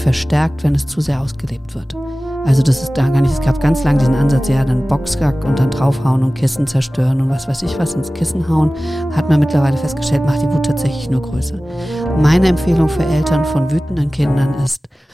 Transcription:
Already playing: D2 A3 C4 D4 F4 A4
0.69 C#2
1.06 A1
1.93 E4
2.21 F4
2.47 A3
2.72 C4
3.02 F4
3.25 F1
3.31 D#4
3.58 D4
3.85 C4
3.94 G#3 C4
3.99 D#4 G4
4.05 A#4
4.15 A#3
4.44 G#3
4.68 G3
4.96 F3
5.09 G#1
5.25 D#3
5.43 A#1 G#3 C4 D4 F4
5.48 D3 A#4
6.56 C5
6.92 D5
7.29 F5
7.64 D#2 G3 A#3 D4 F4
7.69 A4
8.54 E4
8.76 E2
8.82 F4
9.10 D#4
9.39 D4
9.67 C4
9.87 A#1
9.96 D4
10.77 C4
11.04 A#3
11.31 D2 D3
11.57 F3
11.70 B1
11.86 A#3
12.00 A#3 C4
12.05 C2 D#4 D5
12.11 A3 G4
12.31 C4
12.49 D#4
12.68 G4
12.96 F4
13.22 D#4
13.52 D2
13.88 C2
14.22 B1 A3 C#4 D#4 F#4
14.27 G#4

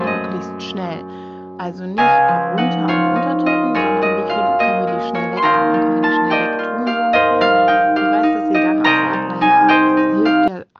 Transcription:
Already playing: F#2 F#3 D#4 C#5
0.00 A3 C#4
0.07 D#5
1.97 C#2 D#5 F5 G#5
2.28 F3
2.58 D#4 F#5
2.88 F4 C5 C#5 F5
3.16 D#4
3.46 F4 D#5
3.74 F#2 G#4 A#4 C#5
4.02 G#3 D#5
4.29 F4 F5
4.59 A#3 D#5
4.87 G#3
5.14 A#3 C#5
5.37 C6
5.42 D#2 F5 G5 A#5
5.74 G3
6.03 F4 A5
6.30 G4 D5 D#5 G5
6.59 F4
6.86 G4 F5
7.13 G#2 A#4 C5 D#5
7.41 G3 F5
7.68 D#4 G5
7.96 G4 F5
8.23 D#4
8.54 G4 D#5
8.84 C2 D#5 G5 A#5
9.13 G3
9.41 D#4 G#5
9.68 G4 C5 D#5 G5
9.97 D#4
10.25 G4 F5

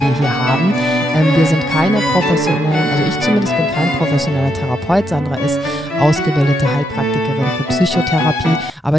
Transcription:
Already playing: D3 A3
0.21 C#3 A#3 F#4 F#5
0.46 E4 E5
0.70 B2 B3 D4 D5
1.20 C#3 C#4 C#5
1.35 B3
1.47 C#4
1.58 B3
1.70 C#3 C#4 C#5 C#6
1.83 B3
1.95 C#4 B4 B5
2.09 B3
2.21 D3 F#3 A4 A5
2.33 A3
2.46 F#3 G#4 G#5
2.59 A3
2.70 D3 F#3 F#4 F#5
2.83 A3
2.95 F#3
3.09 A3
3.21 B2 B3 D4 D5
3.33 G#3
3.46 B3 E4 E5
3.59 G#3
3.72 C#3 C#4 F4 F5
3.86 B3
3.98 C#4 C#5
4.13 B3
4.26 F#2 F#3 A3 A4
4.42 A3
4.57 F#3
4.71 A3
4.83 F#2 A3
5.12 B3
5.37 C#3 C#4 C#5
5.64 D3 D4 D5
5.90 E3 E4 E5
6.15 F#3 F#4 F#5
6.41 C#3 C#4 C#5
6.65 B2 B3 B4
6.91 A2 A3 A4
7.41 B2 B3 F#4 D5
7.68 B2 B3 F#4 E5
7.93 B2 B3 F#4 F#5
8.18 B2 B3 F#4 G#5
8.44 C#3 A#3 E4 F#5

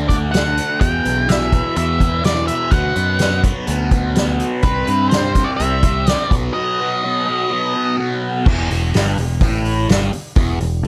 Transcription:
Already playing: D2 D3 A3
0.08 D4 D5, kick, closed hi-hat
0.13 A3
0.32 D3 F#5, snare, closed hi-hat
0.36 A3 D4
0.57 closed hi-hat
0.81 E2 B2 E3 G5, kick, closed hi-hat
1.05 B1 B2 E3, closed hi-hat
1.28 E2 B2 E3 E5, snare, closed hi-hat
1.52 B2 E3, kick, closed hi-hat
1.76 E2 B2 E3 E5, closed hi-hat
2.00 B2 E3, kick, closed hi-hat
2.23 E2 B2 E3 D5, snare, closed hi-hat
2.47 E5, closed hi-hat
2.71 D2 B2 F#3 B3 F#5, kick, closed hi-hat
2.96 F#2 F#3 B3, closed hi-hat
3.19 B2 F#3 B3, snare, closed hi-hat
3.44 F#3 B3, kick, closed hi-hat
3.67 D2 B2 F#3 B3, closed hi-hat
3.91 F#3 B3, kick, closed hi-hat
4.15 B2 F#3 B3, snare, closed hi-hat
4.40 closed hi-hat
4.63 C2 C3 G3 C4 B4, kick, closed hi-hat
4.87 G2 G3 C4, closed hi-hat
5.09 C3 G3 C5, snare, closed hi-hat
5.14 C4
5.35 G3 C4, kick, closed hi-hat
5.44 D5
5.57 C2 C3 E5, closed hi-hat
5.61 G3 C4
5.83 G3 C4, kick, closed hi-hat
6.06 C3 G3 C4 D5, snare, closed hi-hat
6.30 B1 B2 F#3 B3, kick, closed hi-hat
6.53 B2 D#5
6.57 F#3 B3
6.79 F#3 B3
7.03 B2 F#3 B3
7.26 F#3 B3
7.50 B2 F#3 B3
7.74 F#3 B3
7.97 B2 F#3 B3
8.46 E1 E2, kick, crash
8.70 E1 E2, open hi-hat
8.94 G1 G2, snare, open hi-hat
9.18 E1 E2, open hi-hat
9.41 A1 A2, kick, open hi-hat
9.65 open hi-hat
9.89 G1 G2, snare, open hi-hat
10.13 muted distorted electric guitar stroke, muted picked electric bass stroke, open hi-hat
10.36 E1 E2, kick, open hi-hat
10.60 E1 E2, open hi-hat
10.83 D2

